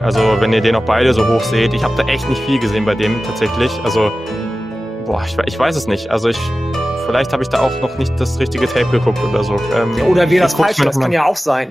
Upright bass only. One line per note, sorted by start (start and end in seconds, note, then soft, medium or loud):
0.00 0.35 B1 medium
0.61 1.18 E2 loud
1.43 2.29 B1 loud
2.65 3.22 A1 medium
3.47 4.04 E2 medium
4.28 4.85 A1 medium
5.11 5.96 E2 medium
6.33 6.89 E1 loud
7.13 7.70 B1 medium
7.94 8.52 E1 loud
8.76 9.61 B1 medium
9.96 10.54 D2 loud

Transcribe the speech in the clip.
Also wenn ihr den auch beide so hoch seht, ich habe da echt nicht viel gesehen bei dem tatsächlich. Also boah, ich, ich weiß es nicht. Also ich vielleicht habe ich da auch noch nicht das richtige Tape geguckt oder so. Ähm, ja, oder wir das falsch, das kann ja auch sein.